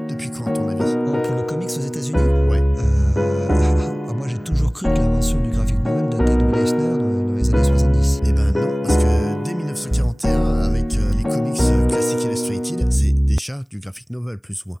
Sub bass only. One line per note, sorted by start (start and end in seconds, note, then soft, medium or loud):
2.15 2.73 C#2 loud
2.83 3.12 C#2 loud
3.50 3.79 D2 loud
4.51 4.68 A#1 medium
4.85 5.43 D#1 loud
5.52 5.81 F#1 loud
6.20 6.49 B1 loud
7.41 7.56 B1 medium
7.55 8.13 C#2 loud
8.22 8.51 C#2 loud
8.90 9.18 D2 loud
9.91 10.07 A#1 loud
10.24 10.82 D#1 loud
10.92 11.21 F#1 loud
11.59 11.88 B1 loud
12.80 12.96 B1 medium
12.94 13.38 C#2 loud